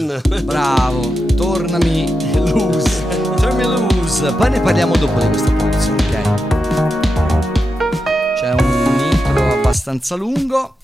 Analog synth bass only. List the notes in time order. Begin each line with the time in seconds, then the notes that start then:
4.42 G#1
4.68 G#2
5.08 G#1
5.21 G#1
5.60 G#1
5.73 G#1
5.99 G#1
6.25 G#2
6.51 D#2
6.77 D#3
7.16 D#2
7.29 D#2
8.60 C#2
8.86 C#3
9.25 C#2
9.38 C#2